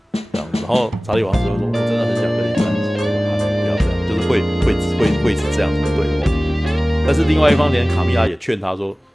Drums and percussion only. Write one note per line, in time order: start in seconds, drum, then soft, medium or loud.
0.14 snare medium
0.34 snare medium
0.54 snare medium
0.74 snare medium
0.92 mid tom medium
1.13 mid tom medium
1.33 kick loud
1.33 closed hi-hat medium
1.75 closed hi-hat soft
2.15 closed hi-hat medium
2.57 snare medium
2.57 closed hi-hat medium
2.98 closed hi-hat medium
3.39 closed hi-hat medium
3.80 kick medium
3.80 closed hi-hat medium
4.21 closed hi-hat medium
4.61 kick medium
4.61 closed hi-hat medium
5.03 snare medium
5.03 closed hi-hat medium
5.45 closed hi-hat soft
5.85 closed hi-hat soft
6.26 kick loud
6.26 closed hi-hat medium
6.67 closed hi-hat soft
7.08 closed hi-hat soft
7.48 snare medium
7.48 closed hi-hat medium
7.89 closed hi-hat medium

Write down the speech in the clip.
这样，然后查理王子就说：“我真的很想跟你在一起。”他说：“哈，你不要这样，就是会 会会会是这样子的对话。”但是另外一方，连卡蜜拉也劝他说